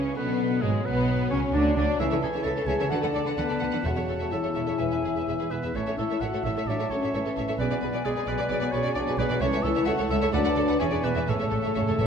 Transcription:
Already playing: C#2 C#3 E3 C#4 C#5
0.16 B1 B2 D3 B3 B4
0.61 G#1 G#2 F#3 G#3 G#4
0.85 B1 B2 B3 B4
1.30 C#2 C#3 C#4 C#5
1.53 D2 D3 D4 D5
1.75 D2 D3 D4 D5
1.99 C#2 C#3 E3 E4 A4 C#5 E5 A5
2.10 C#3 A4 C#5 E5
2.22 C#2 C#3 G#4 A4 C#5 G#5
2.33 C#3 A4 C#5 E5
2.43 C#2 C#3 A4 C#5 E5 A5
2.57 C#3 A4 C#5
2.66 C#2 C#3 G#4 A4 C#5 E5 G#5
2.79 C#3 A4 C#5 E5
2.89 D2 D3 F#4 A4 B4 D5 F#5
3.01 D3 A4 B4 F#5
3.12 D2 D3 D4 A4 D5
3.24 D3 A4 B4 F#5
3.37 D2 D3 B3 A4 B4 F#5
3.49 D3 A4 D5
3.59 D2 D3 A4 B4 F#5
3.71 D3 A4 B4 F#5
3.84 E1 E2 C#3 F#4 A4 C#5 E5 F#5
3.96 E2 A4 C#5 E5
4.07 E1 E2 A4 C#5
4.19 E2 A4 C#5 E5
4.31 E1 E2 E4 A4 C#5 E5
4.43 E2 A4 C#5
4.54 E1 E2 A4 C#5 E5
4.66 E2 A4 C#5 E5
4.78 E1 E2 G#4 B4 E5 G#5
4.90 E2 G#4 B4 E5
5.02 E1 E2 G#4 B4
5.14 E2 G#4 B4 E5
5.26 E1 E2 G#4 B4 E5
5.39 E2 G#4 B4
5.51 E1 E2 B3 G#4 B4 E5
5.63 E2 G#4 B4 E5
5.74 A1 A2 C#4 A4 C#5 E5 A5
5.86 A2 A4 C#5 E5
5.98 A1 A2 E4 A4 C#5 E5
6.10 A2 A4 C#5 E5
6.21 A1 A2 F#4 A4 C#5 E5 F#5
6.33 A2 A4 C#5
6.44 A1 A2 E4 A4 C#5 E5
6.56 A2 A4 C#5 E5
6.66 A1 A2 F#3 D4 A4 C#5 D5 E5
6.78 A2 A4 C#5 E5
6.90 A1 A2 C#4 A4 C#5
7.02 A2 A4 C#5 E5
7.14 A1 A2 E3 A4 C#5 E5
7.25 A2 A4 C#5
7.36 A1 A2 A4 C#5 E5
7.48 A2 A4 C#5 E5
7.59 B1 B2 B3 G#4 B4 D5 G#5
7.71 B2 G#4 D5
7.81 B1 B2 G#4 B4
7.93 B2 G#4 D5
8.05 B1 B2 G#3 G#4 D5
8.16 B2 G#4 B4
8.26 B1 B2 B3 G#4 B4 D5
8.38 B2 G#4 D5
8.49 B1 B2 F#3 G#4 D5
8.60 B2 G#4 D5
8.72 B1 B2 C#4 G#4 B4 C#5
8.83 B2 G#4 D5
8.95 B1 B2 D4 G#4 D5
9.07 B2 G#4 B4
9.18 B1 B2 B3 G#4 B4 D5
9.29 B2 G#4 D5
9.41 C#2 E3 C#4 A4 C#5 E5 A5
9.52 C#2 A4 C#5 E5
9.63 C#2 E4 A4 C#5 E5
9.75 C#2 A4 C#5 E5
9.86 C#2 A3 F#4 A4 C#5 E5 F#5
9.98 C#2 A4 C#5
10.10 C#2 E4 A4 C#5 E5
10.21 C#2 A4 C#5 E5
10.33 D2 F#3 D4 A4 B4 D5 F#5 A5
10.45 D2 A4 B4 F#5
10.56 D2 A4 D5
10.68 D2 A4 B4 F#5
10.79 E1 E2 E3 C#4 G#4 C#5 D5 E5 G#5
10.91 E2 G#4 B4 D5
11.02 E1 E2 B3 G#4 B4 D5 E5
11.15 E2 G#4 D5 E5
11.27 A1 A2 C#3 A3 A4 C#5 E5 A5
11.39 A2 A4 C#5 E5
11.44 A2
11.51 A1 A2 A4 C#5
11.62 A2 A4 C#5 E5
11.67 A2
11.75 A1 A2 C#3 A4 C#5 E5
11.82 A2
11.88 A2 A4 C#5
11.98 A1 A2 E3 A4 C#5 E5

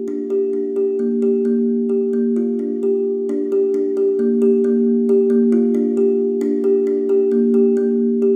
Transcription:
0.08 D4
0.30 G4
0.53 D4
0.76 G4
0.99 A#3
1.22 G4
1.45 A#3
1.89 G4
2.13 A#3
2.36 F4
2.59 D4
2.83 G4
3.29 D4
3.52 G4
3.74 D4
3.97 G4
4.19 A#3
4.42 G4
4.64 A#3
5.09 G4
5.30 A#3
5.52 F4
5.75 D4
5.97 G4
6.41 D4
6.64 G4
6.87 D4
7.09 G4
7.32 A#3
7.54 G4
7.77 A#3
8.22 G4

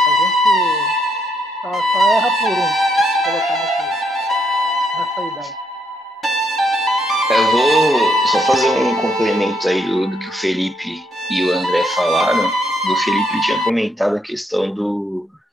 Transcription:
Already playing: B5
0.45 A5
1.74 C6
1.79 B5
2.00 A5
2.46 G5
2.98 A5
3.15 G5
3.25 E5
3.42 F5
3.55 E5
3.68 F5
3.80 G5
3.91 A5
4.02 G5
4.15 A5
4.30 B5
6.24 A5
6.58 G5
6.74 A5
6.87 B5
6.98 C6
7.10 D6
7.22 C6
7.35 B5
7.59 A5
7.88 B5
8.35 G5
8.55 A5
8.63 A4
11.14 A5
11.64 B5
11.83 C6
12.05 D6
12.20 C6
12.44 B5
12.48 C6
12.53 B5
12.62 C6
12.87 B5
13.18 A5
13.44 B5

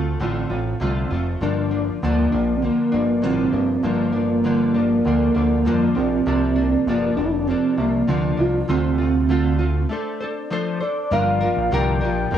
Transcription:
Already playing: D2 A3 C4 F4
0.20 A1 D3 A3 C4 F4
0.50 A1 A3 C4 F4
0.80 C2 D3 A3 C4 F4
1.11 F1 A3 C4 F4
1.41 G1 G2 D3 F3 A#3 D4
1.71 F3 A#3 D4
2.02 D2 G2 D3 F3 A#3 D4
2.32 A#1 F3 A#3 D4
2.56 C4
2.62 D3 F3 A#3 D4
2.92 G1 F3 A#3 D4
3.22 A1 G2 D3 F3 A#3 C4 D4
3.53 G1 F3 A#3 D4
3.83 G1 G2 D3 F3 A#3 D4
4.13 F3 A#3 D4
4.44 G2 D3 F3 A#3 D4
4.74 F3 A#3 D4
5.05 D2 D3 F3 A#3 D4
5.35 D2 F3 A#3 D4
5.65 F2 G2 D3 F3 A#3 D4
5.95 A#1 F3 A#3 C4 D4
6.26 C2 C3 F3 A#3 D4
6.56 F3 A#3 D4
6.86 G1 C3 F3 A#3 D4
7.16 F1 F3 A#3 D4
7.25 E4
7.31 D4
7.47 C3 F3 A#3 C4 D4
7.77 C2 F3 A#3 D4
8.07 D2 C3 F3 A#3 D4
8.37 C2 F3 A#3 D4 F4
8.68 D2 D3 A3 C4 F4
8.98 A3 C4 F4
9.29 D3 A3 C4 F4
9.59 A3 C4 F4
9.89 A3 D4 A4 C5
10.21 D4 A4 C5
10.50 F3 A3 D4 A4 C5
10.80 D4 A4 C5 D5
11.11 G1 G2 D3 F3 A#3 D4 A#4 F5
11.41 F3 A#3 D4 A#4
11.57 A#1
11.71 C2 G2 D3 F3 A#3 D4 A#4 G5
12.01 A#1 F3 A#3 D4 A#4
12.31 F1 F3 A#3 D4 A#4 G5

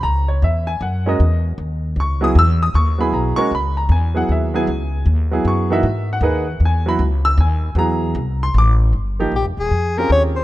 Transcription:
0.03 C#2 A#5
0.28 C#5
0.42 E2 E5
0.67 G#5
0.81 F#2 F#5
1.06 G#3 C#4 F#4 A#4 D#5
1.20 E2
1.58 D#2
1.96 C#2 C#6
2.21 F#3 B3 E4 G#4 D#6
2.35 E2 E6
2.63 D#6
2.74 D#2 C#6
2.98 F#3 B3 E4 G#4 B5
3.12 B1 A#5
3.36 G#3 C#4 F#4 A#4 C#6, muted upright bass stroke
3.51 C#2 B5
3.77 A#5
3.89 E2 G#5
4.14 F#3 B3 E4 G#4 F#5
4.29 D#2 E5
4.54 F#3 B3 E4 G#4 G#5
4.67 C#2
5.06 D#2
5.31 F#3 B3 E4 G#4
5.45 F#2 C#6
5.70 E3 A#3 D#4 F#4 E5
5.83 G#2
6.13 F#5
6.21 D#2 A#3 D#4 G#4 B4
6.60 E2
6.65 G#5
6.86 F#3 B3 E4 F#4 B5
6.99 C#2
7.25 E6
7.38 D#2 G#5
7.75 E2 F#3 B3 E4 G#4 A#5
8.15 C2
8.43 C6
8.54 A1
8.58 D6
8.93 G1
9.19 F3 A#3 D#4 G4
9.32 A#1
9.36 G4
9.45 F1
9.57 D#1 G#4
9.71 F2
9.97 C4 C#4 F4 G4 G#4 A#4
10.10 D#2 C#5
10.36 C5

